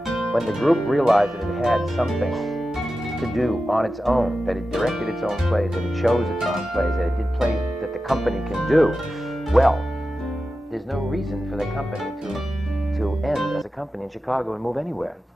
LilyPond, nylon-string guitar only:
\new Staff \with { instrumentName = "Nylon-string guitar" } { \time 4/4 \key bes \major \tempo 4 = 88 bes4 <g' bes' d''>4 f4 <bes g' d''>4 | ees4 <ees' f' ges'>4 bes4 <ees' f' bes'>4 | f4 <c' f' a'>4 c4 <c' f' a'>4 | bes4 <bes' c'' d''>4 d4 <c' d' fis'>4 |
\key c \dorian g8 d'8 g8 d'8 g8 d'8 g8 d'8 | }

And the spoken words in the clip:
when the group realized that it had something to do on its own, that it directed its own plays, that it chose its own plays, that it did plays that the company can do well, there's no reason for the company to, to end as a company in Chicago and move anywhere,